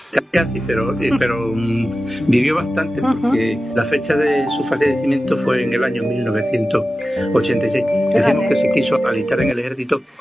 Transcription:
0.36 2.54 C2 soft
0.73 1.82 G2 soft
1.10 2.53 C3 soft
1.83 2.55 G2 soft
2.20 2.56 D#3 soft
2.57 4.83 G2 medium
2.95 4.07 D3 soft
3.32 4.83 A#3 soft
3.70 4.06 D5 medium
4.09 4.84 D3 soft
4.09 4.27 F5 soft
4.27 4.46 G5 medium
4.47 4.85 D4 soft
4.47 4.84 A5 medium
4.85 7.12 C3 soft
4.85 5.46 C5 medium
5.24 6.75 G3 soft
5.44 5.65 A4 soft
5.63 7.13 D#4 soft
5.63 6.04 A#4 medium
6.02 7.14 G4 soft
6.02 6.42 D#5 medium
6.39 6.93 D5 medium
6.99 7.18 C5 medium
7.16 9.34 G2 medium
7.16 7.55 A#4 medium
7.53 8.96 D3 soft
7.53 7.87 D5 medium
7.88 8.29 D5 medium
7.92 9.35 G3 soft
8.28 9.35 A#3 soft
8.28 8.38 D#5 medium
8.37 8.47 D5 medium
8.48 8.56 C5 medium
8.54 8.64 D5 medium
8.65 8.92 C5 medium
8.93 9.00 C5 soft
9.03 9.36 A#4 medium
9.39 9.52 D2 medium
9.39 9.52 D5 medium

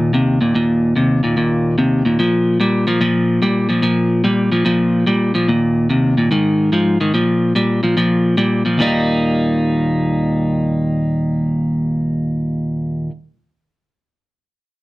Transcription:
0.00 0.11 D#2 medium
0.00 0.11 A#2 medium
0.13 0.38 D#2 medium
0.13 0.39 C3 medium
0.41 0.53 D#2 medium
0.41 0.53 A#2 medium
0.55 0.93 D#2 medium
0.55 0.93 A#2 loud
0.96 1.20 D#2 medium
0.96 1.21 C3 medium
1.23 1.35 D#2 medium
1.23 1.36 A#2 medium
1.37 1.75 D#2 medium
1.37 1.75 A#2 medium
1.78 2.03 D#2 medium
1.78 2.03 C3 medium
2.05 2.17 D#2 medium
2.05 2.18 A#2 medium
2.19 2.57 A#2 medium
2.19 2.58 F3 loud
2.60 2.85 A#2 medium
2.60 2.85 G3 medium
2.87 3.00 A#2 medium
2.87 3.00 F3 medium
3.01 3.39 A#2 medium
3.01 3.40 F3 medium
3.42 3.67 A#2 medium
3.42 3.67 G3 medium
3.69 3.81 A#2 medium
3.69 3.82 F3 medium
3.82 4.21 A#2 medium
3.82 4.22 F3 medium
4.24 4.49 A#2 medium
4.24 4.49 G3 medium
4.52 4.64 A#2 medium
4.52 4.64 F3 medium
4.65 5.04 A#2 medium
4.65 5.04 F3 loud
5.07 5.32 A#2 medium
5.07 5.32 G3 medium
5.34 5.47 A#2 medium
5.34 5.47 F3 medium
5.48 5.87 D#2 medium
5.48 5.87 A#2 medium
5.89 6.14 D#2 medium
5.89 6.15 C3 medium
6.17 6.29 D#2 medium
6.17 6.30 A#2 medium
6.31 6.69 G#2 medium
6.31 6.70 D#3 medium
6.72 6.97 G#2 medium
6.72 6.97 F3 medium
7.00 7.12 G#2 medium
7.00 7.13 D#3 medium
7.14 7.52 A#2 medium
7.14 7.52 F3 medium
7.55 7.80 A#2 medium
7.55 7.80 G3 medium
7.83 7.95 A#2 medium
7.83 7.95 F3 medium
7.97 8.35 A#2 medium
7.97 8.35 F3 medium
8.37 8.62 A#2 medium
8.37 8.62 G3 medium
8.65 8.77 A#2 medium
8.65 8.78 F3 medium
8.78 13.08 D#2 loud
8.78 13.09 A#2 medium
8.78 13.10 D#3 medium
8.78 13.11 G3 loud
8.78 13.11 A#3 loud
8.78 13.12 D#4 loud

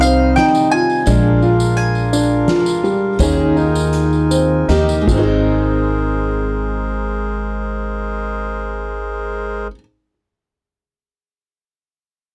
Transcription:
0.00 0.34 C2 loud
0.00 1.05 C3 medium
0.00 1.06 D#3 medium
0.00 1.05 G3 medium
0.00 1.06 C4 medium
0.00 0.37 C4 medium
0.00 1.03 D#4 medium
0.00 1.07 D#4 medium
0.00 1.03 C5 medium
0.00 1.05 D#5 medium
0.00 0.36 F5 medium
0.00 tambourine loud
0.36 0.72 D#4 medium
0.36 0.71 G5 medium
0.36 snare medium
0.36 closed hi-hat medium
0.55 tambourine medium
0.71 1.07 F4 medium
0.71 1.76 G#5 loud
0.71 tambourine soft
0.90 tambourine soft
1.06 2.44 A#1 loud
1.06 3.19 A#2 loud
1.06 3.18 F3 medium
1.06 3.19 G#3 medium
1.06 1.41 D4 medium
1.06 3.20 D4 medium
1.06 3.18 D4 medium
1.06 4.66 F4 medium
1.06 5.04 A#4 medium
1.06 3.18 F5 medium
1.06 kick loud
1.06 closed hi-hat medium
1.06 tambourine loud
1.42 2.11 F4 medium
1.42 tambourine soft
1.60 tambourine medium
1.77 4.65 G#5 medium
1.77 closed hi-hat medium
1.95 tambourine soft
2.13 2.47 D4 medium
2.13 tambourine loud
2.48 2.83 F4 medium
2.48 snare medium
2.48 closed hi-hat medium
2.66 tambourine medium
2.84 3.19 G3 medium
2.84 tambourine soft
3.19 4.65 D#2 loud
3.19 4.67 D#3 loud
3.19 4.68 A#3 loud
3.19 3.56 C#4 medium
3.19 5.06 D#4 medium
3.19 4.69 D#4 loud
3.19 4.70 G#4 loud
3.19 4.68 G#5 medium
3.19 kick loud
3.19 closed hi-hat medium
3.19 tambourine loud
3.56 4.29 D#4 medium
3.56 tambourine soft
3.75 tambourine medium
3.93 closed hi-hat medium
3.93 tambourine soft
4.13 tambourine soft
4.30 4.68 C4 medium
4.30 tambourine loud
4.68 5.06 D#2 loud
4.68 5.01 D#3 medium
4.68 5.08 A#3 medium
4.68 5.07 D#4 medium
4.68 5.08 D#4 loud
4.68 5.07 G4 medium
4.68 5.08 G4 loud
4.68 5.08 G5 medium
4.68 snare medium
4.68 closed hi-hat medium
4.68 tambourine soft
4.89 tambourine medium
5.01 9.65 G#3 medium
5.07 9.67 G#1 medium
5.07 9.67 G#3 medium
5.07 9.68 G#3 medium
5.07 9.74 C4 medium
5.07 9.71 C4 medium
5.07 9.67 G#4 medium
5.07 9.68 A#4 medium
5.07 9.67 C5 medium
5.07 kick loud
5.07 crash medium
5.07 tambourine medium
5.15 9.75 D#4 medium
5.15 9.80 D#4 medium
5.15 9.79 G#4 medium
5.23 9.87 A#4 medium

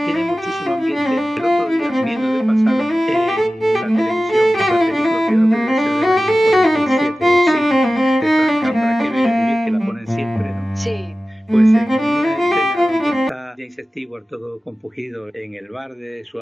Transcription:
0.00 0.17 D4 medium
0.16 0.29 E4 medium
0.28 0.42 F4 medium
0.40 0.66 G4 medium
0.66 0.79 F4 medium
0.80 0.93 E4 medium
0.93 1.05 D4 medium
1.07 1.19 C4 medium
1.18 1.43 D4 medium
1.42 1.67 F4 medium
1.68 1.80 E4 medium
1.81 1.93 D4 medium
1.92 2.04 C4 medium
2.05 2.17 A#3 medium
2.16 2.41 C4 medium
2.40 2.66 A3 medium
2.66 2.79 C4 medium
2.80 2.92 D4 medium
2.91 3.15 E4 medium
3.14 3.27 F4 medium
3.28 3.40 G4 medium
3.37 3.45 A4 medium
3.61 3.74 A4 medium
3.75 3.87 G4 medium
3.84 3.97 A3 medium
3.98 4.10 E4 medium
4.10 4.33 F4 medium
4.32 4.56 A4 medium
4.56 4.68 G4 medium
4.69 4.81 F4 medium
4.81 4.93 E4 medium
4.92 5.04 D4 medium
5.04 5.29 E4 medium
5.28 5.54 A3 medium
5.53 5.66 A#3 medium
5.68 5.80 C4 medium
5.78 6.03 D4 loud
6.03 6.16 F#4 medium
6.17 6.29 G4 medium
6.28 6.52 A4 loud
6.53 6.64 F#4 medium
6.65 6.77 D#4 medium
6.75 6.87 D4 medium
6.88 6.99 C4 medium
6.98 7.06 D4 medium
7.22 7.46 F4 loud
7.47 7.59 D#4 medium
7.58 7.71 D4 medium
7.71 7.84 C4 loud
7.85 7.97 A#3 medium
7.96 8.22 C4 medium
8.23 8.47 D#4 medium
8.48 8.60 D4 medium
8.63 8.67 C4 medium
8.73 8.98 A#3 medium
9.00 9.12 D4 medium
9.13 9.25 C4 medium
9.25 9.66 A#3 medium
9.66 9.80 A3 medium
9.80 9.88 G3 medium
10.08 10.36 A#2 medium
10.35 11.20 G2 medium
11.49 11.72 A3 medium
11.74 11.87 A#3 medium
11.89 12.00 C4 medium
12.00 12.25 D4 medium
12.24 12.37 E4 medium
12.38 12.50 F4 medium
12.51 12.76 G4 medium
12.77 12.89 F4 medium
12.91 13.02 E4 medium
13.02 13.14 D4 medium
13.14 13.27 C4 medium

